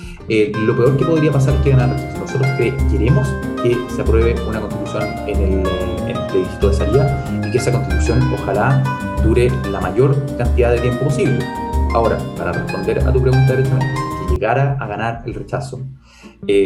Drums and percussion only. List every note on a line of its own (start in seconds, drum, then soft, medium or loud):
0.86 pandeiro medium
0.86 shaker medium
0.86 surdo medium
1.03 pandeiro soft
1.03 shaker soft
1.17 pandeiro medium
1.32 pandeiro medium
1.32 shaker medium
1.32 surdo soft
1.50 pandeiro medium
1.50 shaker medium
1.50 surdo medium
1.67 pandeiro soft
1.67 shaker soft
1.82 pandeiro medium
1.98 pandeiro medium
1.98 shaker medium
1.98 surdo soft
2.15 pandeiro medium
2.15 shaker medium
2.15 surdo medium
2.32 pandeiro soft
2.32 shaker soft
2.46 pandeiro medium
2.46 shaker medium
2.62 pandeiro medium
2.62 shaker medium
2.62 surdo soft
2.79 pandeiro medium
2.79 shaker medium
2.79 surdo medium
2.95 pandeiro soft
2.95 shaker soft
3.10 pandeiro medium
3.25 pandeiro medium
3.25 shaker medium
3.25 surdo soft
3.43 pandeiro medium
3.43 shaker medium
3.43 surdo medium
3.59 pandeiro soft
3.59 shaker soft
3.73 pandeiro medium
3.73 shaker medium
3.89 pandeiro medium
3.89 shaker medium
3.89 surdo soft
4.06 pandeiro medium
4.06 shaker medium
4.06 surdo loud
4.23 pandeiro soft
4.23 shaker soft
4.37 pandeiro medium
4.37 shaker medium
4.53 pandeiro medium
4.53 shaker medium
4.53 surdo soft
4.70 pandeiro medium
4.70 shaker medium
4.70 surdo medium
4.87 pandeiro soft
4.87 shaker soft
5.02 pandeiro medium
5.02 shaker medium
5.02 surdo soft
5.17 pandeiro medium
5.17 shaker medium
5.17 surdo soft
5.34 pandeiro medium
5.34 shaker medium
5.34 surdo medium
5.51 pandeiro soft
5.51 shaker soft
5.66 pandeiro medium
5.66 shaker medium
5.80 pandeiro medium
5.80 shaker medium
5.80 surdo soft
5.98 pandeiro medium
5.98 shaker medium
5.98 surdo medium
6.15 pandeiro soft
6.15 shaker soft
6.29 pandeiro medium
6.44 pandeiro medium
6.44 shaker medium
6.44 surdo soft
6.62 pandeiro medium
6.62 shaker medium
6.62 surdo loud
6.79 pandeiro soft
6.79 shaker soft
6.93 pandeiro medium
6.93 shaker medium
7.08 pandeiro medium
7.08 shaker medium
7.08 surdo soft
7.26 pandeiro medium
7.26 shaker medium
7.26 surdo medium
7.42 pandeiro soft
7.42 shaker soft
7.57 pandeiro medium
7.57 surdo soft
7.72 pandeiro medium
7.72 shaker medium
7.72 surdo soft
7.90 pandeiro medium
7.90 shaker medium
7.90 surdo medium
8.07 pandeiro soft
8.07 shaker soft
8.21 pandeiro medium
8.37 pandeiro medium
8.37 shaker medium
8.37 surdo soft
8.54 pandeiro medium
8.54 shaker medium
8.54 surdo medium
8.71 pandeiro soft
8.71 shaker soft
8.85 pandeiro soft
8.85 shaker medium
9.00 pandeiro medium
9.00 shaker medium
9.00 surdo soft
9.17 pandeiro medium
9.17 shaker medium
9.17 surdo medium
9.34 pandeiro soft
9.34 shaker soft
9.49 pandeiro soft
9.49 shaker medium
9.64 pandeiro medium
9.64 shaker medium
9.64 surdo soft
9.81 pandeiro medium
9.81 shaker medium
9.81 surdo medium
9.98 pandeiro soft
9.98 shaker soft
10.13 pandeiro soft
10.28 pandeiro medium
10.28 shaker medium
10.28 surdo soft
10.45 pandeiro medium
10.45 shaker medium
10.45 surdo medium
10.63 pandeiro soft
10.63 shaker soft
10.76 pandeiro medium
10.76 shaker medium
10.92 pandeiro medium
10.92 shaker medium
10.92 surdo soft
11.09 pandeiro medium
11.09 shaker medium
11.09 surdo medium
11.26 pandeiro soft
11.26 shaker soft
11.40 pandeiro soft
11.40 shaker medium
11.55 pandeiro medium
11.55 shaker medium
11.55 surdo soft
11.73 pandeiro medium
11.73 shaker medium
11.73 surdo medium
11.90 pandeiro soft
11.90 shaker soft
12.04 pandeiro soft
12.04 shaker medium
12.19 pandeiro medium
12.19 shaker medium
12.19 surdo soft
12.36 pandeiro medium
12.36 shaker medium
12.36 surdo medium
12.53 pandeiro soft
12.53 shaker soft
12.68 pandeiro medium
12.68 shaker medium
12.83 pandeiro medium
12.83 shaker medium
12.83 surdo soft
13.00 pandeiro medium
13.00 shaker medium
13.00 surdo medium
13.17 pandeiro soft
13.17 shaker soft
13.32 pandeiro medium
13.32 shaker medium
13.47 pandeiro medium
13.47 shaker medium
13.47 surdo soft
13.65 pandeiro medium
13.65 shaker medium
13.65 surdo medium
13.81 pandeiro soft
13.81 shaker soft
13.96 pandeiro medium
13.96 shaker medium
14.11 pandeiro medium
14.11 shaker medium
14.11 surdo soft
14.28 pandeiro medium
14.28 shaker medium
14.28 surdo medium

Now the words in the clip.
eh, lo peor que podría pasar es que gane el rechazo. Nosotros queremos que se apruebe una constitución en el, eh, en el plebiscito de salida y que esa constitución ojalá dure la mayor cantidad de tiempo posible. Ahora, para responder a tu pregunta directamente, si es que llegara a ganar el rechazo,